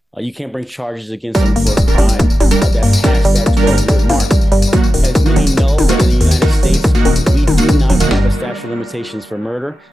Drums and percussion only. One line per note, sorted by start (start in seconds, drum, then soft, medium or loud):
1.35 kick loud
1.35 closed hi-hat medium
1.35 tambourine medium
1.45 tambourine soft
1.56 open hi-hat loud
1.67 closed hi-hat medium
1.67 tambourine medium
1.77 kick loud
1.77 closed hi-hat medium
1.77 tambourine medium
1.88 tambourine soft
1.98 open hi-hat loud
1.98 mid tom medium
2.09 closed hi-hat medium
2.09 tambourine medium
2.19 kick loud
2.19 closed hi-hat medium
2.19 tambourine medium
2.30 tambourine soft
2.40 open hi-hat loud
2.40 mid tom loud
2.51 closed hi-hat medium
2.51 tambourine medium
2.62 kick loud
2.62 closed hi-hat medium
2.62 tambourine medium
2.72 tambourine soft
2.83 open hi-hat loud
2.93 closed hi-hat medium
2.93 tambourine medium
3.04 kick loud
3.04 closed hi-hat medium
3.04 tambourine medium
3.14 tambourine soft
3.25 open hi-hat loud
3.36 closed hi-hat medium
3.36 tambourine medium
3.46 kick loud
3.46 closed hi-hat medium
3.46 tambourine medium
3.57 tambourine soft
3.67 open hi-hat loud
3.67 mid tom medium
3.78 closed hi-hat medium
3.78 tambourine medium
3.88 kick loud
3.88 closed hi-hat medium
3.88 tambourine medium
3.99 tambourine soft
4.09 open hi-hat loud
4.09 mid tom medium
4.20 closed hi-hat medium
4.20 tambourine medium
4.31 kick loud
4.31 closed hi-hat medium
4.31 tambourine medium
4.41 tambourine soft
4.52 open hi-hat loud
4.62 closed hi-hat medium
4.62 tambourine medium
4.73 kick loud
4.73 closed hi-hat medium
4.73 tambourine medium
4.83 tambourine soft
4.94 open hi-hat loud
5.05 closed hi-hat medium
5.05 tambourine medium
5.15 kick loud
5.15 closed hi-hat medium
5.15 tambourine medium
5.26 tambourine soft
5.36 open hi-hat loud
5.36 mid tom medium
5.47 closed hi-hat medium
5.47 tambourine medium
5.57 kick loud
5.57 closed hi-hat medium
5.57 tambourine medium
5.68 tambourine soft
5.78 open hi-hat loud
5.78 mid tom medium
5.89 closed hi-hat medium
5.89 tambourine medium
6.00 kick loud
6.00 closed hi-hat medium
6.00 tambourine medium
6.10 tambourine soft
6.21 open hi-hat loud
6.31 closed hi-hat medium
6.31 tambourine medium
6.42 kick loud
6.42 closed hi-hat medium
6.42 tambourine medium
6.52 open hi-hat medium
6.52 tambourine soft
6.63 open hi-hat loud
6.74 closed hi-hat medium
6.74 tambourine medium
6.84 kick loud
6.84 closed hi-hat medium
6.84 tambourine medium
6.95 tambourine soft
7.05 open hi-hat loud
7.05 mid tom medium
7.16 closed hi-hat medium
7.16 tambourine medium
7.26 kick loud
7.26 closed hi-hat medium
7.26 tambourine medium
7.37 tambourine soft
7.47 open hi-hat loud
7.47 mid tom medium
7.58 closed hi-hat medium
7.58 tambourine medium
7.69 kick loud
7.69 closed hi-hat medium
7.69 tambourine medium
7.79 tambourine soft
7.90 open hi-hat loud
7.90 mid tom medium
8.00 closed hi-hat medium
8.00 tambourine medium
8.11 snare loud